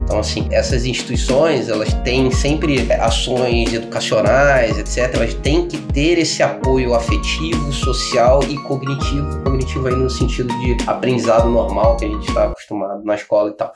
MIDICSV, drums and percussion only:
0, 0, Header, 1, 2, 480
1, 0, Start_track
1, 0, Tempo, 594059
1, 1524, Time_signature, 4, 2, 24, 8
1, 10128, End_track
2, 0, Start_track
2, 0, Title_t, "Drums"
2, 85, Note_on_c, 9, 42, 72
2, 166, Note_off_c, 9, 42, 0
2, 565, Note_on_c, 9, 42, 85
2, 566, Note_on_c, 9, 36, 90
2, 645, Note_off_c, 9, 42, 0
2, 647, Note_off_c, 9, 36, 0
2, 803, Note_on_c, 9, 38, 62
2, 884, Note_off_c, 9, 38, 0
2, 923, Note_on_c, 9, 36, 92
2, 1004, Note_off_c, 9, 36, 0
2, 1044, Note_on_c, 9, 42, 74
2, 1045, Note_on_c, 9, 38, 118
2, 1125, Note_off_c, 9, 38, 0
2, 1125, Note_off_c, 9, 42, 0
2, 1405, Note_on_c, 9, 38, 65
2, 1485, Note_off_c, 9, 38, 0
2, 1523, Note_on_c, 9, 42, 78
2, 1524, Note_on_c, 9, 36, 117
2, 1604, Note_off_c, 9, 36, 0
2, 1604, Note_off_c, 9, 42, 0
2, 1763, Note_on_c, 9, 69, 72
2, 1844, Note_off_c, 9, 69, 0
2, 1884, Note_on_c, 9, 76, 69
2, 1885, Note_on_c, 9, 36, 93
2, 1965, Note_off_c, 9, 36, 0
2, 1965, Note_off_c, 9, 76, 0
2, 2004, Note_on_c, 9, 42, 74
2, 2085, Note_off_c, 9, 42, 0
2, 2125, Note_on_c, 9, 76, 69
2, 2205, Note_off_c, 9, 76, 0
2, 2244, Note_on_c, 9, 38, 118
2, 2244, Note_on_c, 9, 69, 73
2, 2324, Note_off_c, 9, 69, 0
2, 2325, Note_off_c, 9, 38, 0
2, 2484, Note_on_c, 9, 42, 83
2, 2486, Note_on_c, 9, 36, 95
2, 2565, Note_off_c, 9, 42, 0
2, 2567, Note_off_c, 9, 36, 0
2, 2723, Note_on_c, 9, 38, 60
2, 2724, Note_on_c, 9, 69, 87
2, 2803, Note_off_c, 9, 38, 0
2, 2804, Note_off_c, 9, 69, 0
2, 2843, Note_on_c, 9, 36, 94
2, 2924, Note_off_c, 9, 36, 0
2, 2964, Note_on_c, 9, 42, 78
2, 2965, Note_on_c, 9, 38, 116
2, 3045, Note_off_c, 9, 38, 0
2, 3045, Note_off_c, 9, 42, 0
2, 3204, Note_on_c, 9, 69, 65
2, 3285, Note_off_c, 9, 69, 0
2, 3324, Note_on_c, 9, 76, 72
2, 3405, Note_off_c, 9, 76, 0
2, 3444, Note_on_c, 9, 36, 121
2, 3444, Note_on_c, 9, 42, 79
2, 3525, Note_off_c, 9, 36, 0
2, 3525, Note_off_c, 9, 42, 0
2, 3684, Note_on_c, 9, 69, 72
2, 3765, Note_off_c, 9, 69, 0
2, 3805, Note_on_c, 9, 36, 102
2, 3805, Note_on_c, 9, 76, 71
2, 3886, Note_off_c, 9, 36, 0
2, 3886, Note_off_c, 9, 76, 0
2, 3925, Note_on_c, 9, 42, 78
2, 4006, Note_off_c, 9, 42, 0
2, 4045, Note_on_c, 9, 76, 72
2, 4126, Note_off_c, 9, 76, 0
2, 4165, Note_on_c, 9, 38, 114
2, 4165, Note_on_c, 9, 69, 72
2, 4245, Note_off_c, 9, 69, 0
2, 4246, Note_off_c, 9, 38, 0
2, 4405, Note_on_c, 9, 42, 89
2, 4407, Note_on_c, 9, 36, 96
2, 4486, Note_off_c, 9, 42, 0
2, 4487, Note_off_c, 9, 36, 0
2, 4644, Note_on_c, 9, 38, 61
2, 4644, Note_on_c, 9, 69, 87
2, 4724, Note_off_c, 9, 38, 0
2, 4725, Note_off_c, 9, 69, 0
2, 4764, Note_on_c, 9, 36, 92
2, 4844, Note_off_c, 9, 36, 0
2, 5364, Note_on_c, 9, 36, 116
2, 5365, Note_on_c, 9, 42, 76
2, 5445, Note_off_c, 9, 36, 0
2, 5446, Note_off_c, 9, 42, 0
2, 5605, Note_on_c, 9, 69, 72
2, 5685, Note_off_c, 9, 69, 0
2, 5725, Note_on_c, 9, 36, 99
2, 5725, Note_on_c, 9, 76, 72
2, 5806, Note_off_c, 9, 36, 0
2, 5806, Note_off_c, 9, 76, 0
2, 5845, Note_on_c, 9, 42, 81
2, 5926, Note_off_c, 9, 42, 0
2, 5965, Note_on_c, 9, 76, 72
2, 6046, Note_off_c, 9, 76, 0
2, 6084, Note_on_c, 9, 69, 78
2, 6085, Note_on_c, 9, 38, 119
2, 6165, Note_off_c, 9, 69, 0
2, 6166, Note_off_c, 9, 38, 0
2, 6325, Note_on_c, 9, 42, 91
2, 6326, Note_on_c, 9, 36, 99
2, 6406, Note_off_c, 9, 42, 0
2, 6407, Note_off_c, 9, 36, 0
2, 6563, Note_on_c, 9, 38, 67
2, 6564, Note_on_c, 9, 69, 82
2, 6644, Note_off_c, 9, 38, 0
2, 6645, Note_off_c, 9, 69, 0
2, 6683, Note_on_c, 9, 36, 94
2, 6764, Note_off_c, 9, 36, 0
2, 6805, Note_on_c, 9, 38, 115
2, 6805, Note_on_c, 9, 42, 74
2, 6886, Note_off_c, 9, 38, 0
2, 6886, Note_off_c, 9, 42, 0
2, 7044, Note_on_c, 9, 69, 69
2, 7125, Note_off_c, 9, 69, 0
2, 7164, Note_on_c, 9, 76, 73
2, 7245, Note_off_c, 9, 76, 0
2, 7284, Note_on_c, 9, 36, 122
2, 7284, Note_on_c, 9, 42, 76
2, 7365, Note_off_c, 9, 36, 0
2, 7365, Note_off_c, 9, 42, 0
2, 7524, Note_on_c, 9, 69, 74
2, 7605, Note_off_c, 9, 69, 0
2, 7644, Note_on_c, 9, 76, 73
2, 7645, Note_on_c, 9, 36, 103
2, 7725, Note_off_c, 9, 76, 0
2, 7726, Note_off_c, 9, 36, 0
2, 7765, Note_on_c, 9, 42, 77
2, 7846, Note_off_c, 9, 42, 0
2, 7885, Note_on_c, 9, 76, 73
2, 7966, Note_off_c, 9, 76, 0
2, 8004, Note_on_c, 9, 69, 74
2, 8085, Note_off_c, 9, 69, 0
2, 8245, Note_on_c, 9, 42, 88
2, 8246, Note_on_c, 9, 36, 98
2, 8325, Note_off_c, 9, 42, 0
2, 8327, Note_off_c, 9, 36, 0
2, 8483, Note_on_c, 9, 38, 66
2, 8484, Note_on_c, 9, 69, 87
2, 8564, Note_off_c, 9, 38, 0
2, 8565, Note_off_c, 9, 69, 0
2, 8603, Note_on_c, 9, 36, 97
2, 8684, Note_off_c, 9, 36, 0
2, 8724, Note_on_c, 9, 42, 79
2, 8725, Note_on_c, 9, 38, 121
2, 8805, Note_off_c, 9, 38, 0
2, 8805, Note_off_c, 9, 42, 0
2, 8964, Note_on_c, 9, 69, 69
2, 9045, Note_off_c, 9, 69, 0
2, 9083, Note_on_c, 9, 76, 72
2, 9085, Note_on_c, 9, 38, 65
2, 9164, Note_off_c, 9, 76, 0
2, 9166, Note_off_c, 9, 38, 0
2, 9204, Note_on_c, 9, 36, 120
2, 9204, Note_on_c, 9, 42, 81
2, 9285, Note_off_c, 9, 36, 0
2, 9285, Note_off_c, 9, 42, 0
2, 9444, Note_on_c, 9, 69, 72
2, 9525, Note_off_c, 9, 69, 0
2, 9564, Note_on_c, 9, 76, 76
2, 9565, Note_on_c, 9, 36, 100
2, 9645, Note_off_c, 9, 76, 0
2, 9646, Note_off_c, 9, 36, 0
2, 9685, Note_on_c, 9, 42, 79
2, 9765, Note_off_c, 9, 42, 0
2, 9805, Note_on_c, 9, 76, 73
2, 9885, Note_off_c, 9, 76, 0
2, 9923, Note_on_c, 9, 69, 76
2, 9925, Note_on_c, 9, 38, 119
2, 10004, Note_off_c, 9, 69, 0
2, 10005, Note_off_c, 9, 38, 0
2, 10128, End_track
0, 0, End_of_file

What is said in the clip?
Então, assim, essas instituições, elas têm sempre ações educacionais, etc., elas têm que ter esse apoio afetivo, social e cognitivo, e cognitivo aí no sentido de aprendizado normal que a gente está acostumado na escola e tal.